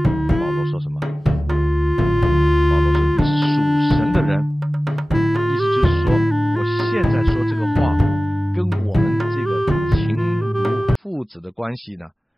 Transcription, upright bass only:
0, 0, Header, 1, 2, 480
1, 0, Start_track
1, 0, Tempo, 481155
1, 1255, Time_signature, 4, 2, 24, 8
1, 10928, End_track
2, 0, Start_track
2, 0, Title_t, "Upright bass"
2, 0, Program_c, 0, 32
2, 57, Note_on_c, 0, 38, 76
2, 270, Note_off_c, 0, 38, 0
2, 301, Note_on_c, 0, 50, 88
2, 1153, Note_off_c, 0, 50, 0
2, 1252, Note_on_c, 0, 38, 94
2, 1895, Note_off_c, 0, 38, 0
2, 1979, Note_on_c, 0, 33, 91
2, 2191, Note_off_c, 0, 33, 0
2, 2217, Note_on_c, 0, 38, 91
2, 3071, Note_off_c, 0, 38, 0
2, 3178, Note_on_c, 0, 50, 86
2, 3818, Note_off_c, 0, 50, 0
2, 3894, Note_on_c, 0, 38, 79
2, 4108, Note_off_c, 0, 38, 0
2, 4125, Note_on_c, 0, 50, 87
2, 4984, Note_off_c, 0, 50, 0
2, 5092, Note_on_c, 0, 45, 81
2, 5734, Note_off_c, 0, 45, 0
2, 5807, Note_on_c, 0, 40, 85
2, 6025, Note_off_c, 0, 40, 0
2, 6059, Note_on_c, 0, 45, 85
2, 6912, Note_off_c, 0, 45, 0
2, 7015, Note_on_c, 0, 45, 85
2, 7229, Note_off_c, 0, 45, 0
2, 7250, Note_on_c, 0, 45, 84
2, 7680, Note_off_c, 0, 45, 0
2, 7733, Note_on_c, 0, 40, 78
2, 7948, Note_off_c, 0, 40, 0
2, 7968, Note_on_c, 0, 43, 85
2, 8827, Note_off_c, 0, 43, 0
2, 8932, Note_on_c, 0, 45, 81
2, 9575, Note_off_c, 0, 45, 0
2, 9664, Note_on_c, 0, 40, 87
2, 9875, Note_off_c, 0, 40, 0
2, 9904, Note_on_c, 0, 45, 95
2, 10757, Note_off_c, 0, 45, 0
2, 10865, Note_on_c, 0, 45, 85
2, 10928, Note_off_c, 0, 45, 0
2, 10928, End_track
0, 0, End_of_file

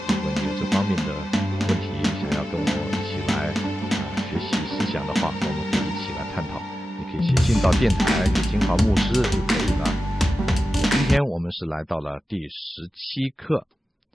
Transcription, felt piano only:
0, 0, Header, 1, 2, 480
1, 0, Start_track
1, 0, Key_signature, -2, "minor"
1, 0, Tempo, 355030
1, 362, Time_signature, 4, 2, 24, 8
1, 15105, End_track
2, 0, Start_track
2, 0, Title_t, "Felt piano"
2, 0, Program_c, 0, 0
2, 0, Control_c, 0, 64, 127
2, 0, Note_on_c, 0, 55, 76
2, 0, Note_on_c, 0, 62, 96
2, 122, Note_off_c, 0, 55, 0
2, 122, Note_on_c, 0, 55, 98
2, 268, Note_off_c, 0, 55, 0
2, 602, Note_off_c, 0, 62, 0
2, 602, Note_on_c, 0, 62, 87
2, 748, Note_off_c, 0, 62, 0
2, 840, Note_on_c, 0, 55, 69
2, 1540, Note_off_c, 0, 55, 0
2, 1802, Note_on_c, 0, 43, 87
2, 1948, Note_off_c, 0, 43, 0
2, 2041, Note_on_c, 0, 67, 72
2, 2260, Note_off_c, 0, 67, 0
2, 2282, Note_on_c, 0, 55, 74
2, 2980, Note_off_c, 0, 55, 0
2, 3001, Note_on_c, 0, 55, 88
2, 3147, Note_off_c, 0, 55, 0
2, 3482, Note_on_c, 0, 62, 95
2, 3628, Note_off_c, 0, 62, 0
2, 3721, Note_on_c, 0, 55, 70
2, 4420, Note_off_c, 0, 55, 0
2, 4441, Note_on_c, 0, 55, 90
2, 4587, Note_off_c, 0, 55, 0
2, 4920, Note_on_c, 0, 62, 97
2, 5067, Note_off_c, 0, 62, 0
2, 5162, Note_on_c, 0, 55, 72
2, 5860, Note_off_c, 0, 55, 0
2, 5881, Note_on_c, 0, 55, 95
2, 6027, Note_off_c, 0, 55, 0
2, 6363, Note_on_c, 0, 62, 93
2, 6508, Note_off_c, 0, 62, 0
2, 6602, Note_on_c, 0, 55, 69
2, 7300, Note_off_c, 0, 55, 0
2, 7322, Note_on_c, 0, 55, 99
2, 7467, Note_off_c, 0, 55, 0
2, 7801, Note_on_c, 0, 62, 96
2, 7947, Note_off_c, 0, 62, 0
2, 9983, Control_c, 0, 64, 0
2, 10204, Note_on_c, 0, 62, 99
2, 10224, Control_c, 0, 64, 127
2, 10349, Note_off_c, 0, 62, 0
2, 10446, Note_on_c, 0, 55, 75
2, 11142, Note_off_c, 0, 55, 0
2, 11164, Note_on_c, 0, 55, 102
2, 11309, Note_off_c, 0, 55, 0
2, 11644, Note_on_c, 0, 62, 104
2, 11789, Note_off_c, 0, 62, 0
2, 11885, Note_on_c, 0, 55, 79
2, 12582, Note_off_c, 0, 55, 0
2, 12603, Note_on_c, 0, 55, 105
2, 12748, Note_off_c, 0, 55, 0
2, 13084, Note_on_c, 0, 62, 104
2, 13229, Note_off_c, 0, 62, 0
2, 13324, Note_on_c, 0, 55, 75
2, 14021, Note_off_c, 0, 55, 0
2, 14045, Note_on_c, 0, 55, 101
2, 14189, Note_off_c, 0, 55, 0
2, 14524, Note_on_c, 0, 62, 103
2, 14669, Note_off_c, 0, 62, 0
2, 14763, Note_on_c, 0, 55, 83
2, 15105, Note_off_c, 0, 55, 0
2, 15105, End_track
0, 0, End_of_file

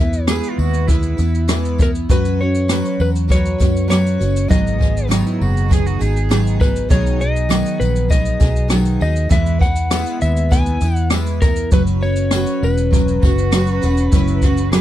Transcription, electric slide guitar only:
0, 0, Header, 1, 2, 480
1, 0, Start_track
1, 0, Tempo, 601805
1, 1671, Time_signature, 4, 2, 24, 8
1, 11809, End_track
2, 0, Start_track
2, 0, Title_t, "Electric slide guitar"
2, 0, Program_c, 0, 29
2, 0, Note_on_c, 0, 76, 78
2, 199, Note_off_c, 0, 76, 0
2, 1455, Note_on_c, 0, 70, 77
2, 1517, Note_off_c, 0, 70, 0
2, 1686, Note_on_c, 0, 71, 81
2, 1919, Note_on_c, 0, 73, 78
2, 1925, Note_off_c, 0, 71, 0
2, 2404, Note_on_c, 0, 71, 71
2, 2409, Note_off_c, 0, 73, 0
2, 2467, Note_off_c, 0, 71, 0
2, 2645, Note_on_c, 0, 73, 98
2, 3103, Note_off_c, 0, 73, 0
2, 3112, Note_on_c, 0, 73, 91
2, 3590, Note_off_c, 0, 73, 0
2, 3594, Note_on_c, 0, 75, 86
2, 4040, Note_off_c, 0, 75, 0
2, 5274, Note_on_c, 0, 71, 80
2, 5511, Note_off_c, 0, 71, 0
2, 5514, Note_on_c, 0, 73, 87
2, 5736, Note_off_c, 0, 73, 0
2, 5751, Note_on_c, 0, 75, 101
2, 6219, Note_on_c, 0, 71, 78
2, 6246, Note_off_c, 0, 75, 0
2, 6465, Note_on_c, 0, 75, 84
2, 6473, Note_off_c, 0, 71, 0
2, 6917, Note_off_c, 0, 75, 0
2, 7196, Note_on_c, 0, 75, 72
2, 7431, Note_off_c, 0, 75, 0
2, 7434, Note_on_c, 0, 76, 90
2, 7665, Note_off_c, 0, 76, 0
2, 7668, Note_on_c, 0, 78, 90
2, 8147, Note_off_c, 0, 78, 0
2, 8150, Note_on_c, 0, 76, 88
2, 8389, Note_on_c, 0, 80, 89
2, 8399, Note_off_c, 0, 76, 0
2, 8732, Note_off_c, 0, 80, 0
2, 8732, Note_on_c, 0, 78, 89
2, 8840, Note_off_c, 0, 78, 0
2, 9107, Note_on_c, 0, 70, 88
2, 9355, Note_off_c, 0, 70, 0
2, 9358, Note_on_c, 0, 71, 96
2, 9423, Note_off_c, 0, 71, 0
2, 9592, Note_on_c, 0, 73, 94
2, 10083, Note_on_c, 0, 71, 89
2, 10087, Note_off_c, 0, 73, 0
2, 11809, Note_off_c, 0, 71, 0
2, 11809, End_track
0, 0, End_of_file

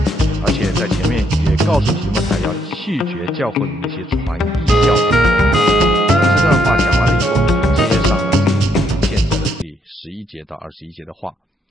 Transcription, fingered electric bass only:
0, 0, Header, 1, 3, 480
1, 0, Start_track
1, 0, Tempo, 561272
1, 166, Time_signature, 4, 2, 24, 8
1, 8224, End_track
2, 0, Start_track
2, 0, Title_t, "Fingered electric bass"
2, 0, Program_c, 0, 33
2, 172, Note_on_c, 0, 32, 88
2, 362, Note_off_c, 0, 32, 0
2, 537, Note_on_c, 0, 32, 76
2, 628, Note_off_c, 0, 32, 0
2, 779, Note_on_c, 0, 32, 77
2, 967, Note_off_c, 0, 32, 0
2, 1129, Note_on_c, 0, 39, 94
2, 1321, Note_off_c, 0, 39, 0
2, 1373, Note_on_c, 0, 44, 85
2, 1563, Note_off_c, 0, 44, 0
2, 1734, Note_on_c, 0, 32, 70
2, 1925, Note_off_c, 0, 32, 0
2, 1975, Note_on_c, 0, 32, 73
2, 2067, Note_off_c, 0, 32, 0
2, 4007, Note_on_c, 0, 34, 97
2, 4200, Note_off_c, 0, 34, 0
2, 4375, Note_on_c, 0, 34, 78
2, 4467, Note_off_c, 0, 34, 0
2, 4612, Note_on_c, 0, 37, 88
2, 4705, Note_off_c, 0, 37, 0
2, 4848, Note_on_c, 0, 32, 84
2, 5041, Note_off_c, 0, 32, 0
2, 5209, Note_on_c, 0, 43, 97
2, 5449, Note_on_c, 0, 32, 105
2, 5462, Note_off_c, 0, 43, 0
2, 5640, Note_off_c, 0, 32, 0
2, 5690, Note_on_c, 0, 32, 88
2, 5787, Note_off_c, 0, 32, 0
2, 5926, Note_on_c, 0, 34, 92
2, 6118, Note_off_c, 0, 34, 0
2, 6291, Note_on_c, 0, 34, 88
2, 6384, Note_off_c, 0, 34, 0
2, 6530, Note_on_c, 0, 37, 89
2, 6623, Note_off_c, 0, 37, 0
2, 6771, Note_on_c, 0, 32, 90
2, 6962, Note_off_c, 0, 32, 0
2, 7127, Note_on_c, 0, 43, 98
2, 7370, Note_on_c, 0, 32, 107
2, 7383, Note_off_c, 0, 43, 0
2, 7560, Note_off_c, 0, 32, 0
2, 7613, Note_on_c, 0, 32, 88
2, 7708, Note_off_c, 0, 32, 0
2, 7844, Note_on_c, 0, 32, 98
2, 8036, Note_off_c, 0, 32, 0
2, 8224, End_track
3, 0, Start_track
3, 0, Title_t, "Muted fingered electric bass strokes"
3, 7724, Note_on_c, 9, 29, 37
3, 7810, Note_off_c, 9, 29, 0
3, 8224, End_track
0, 0, End_of_file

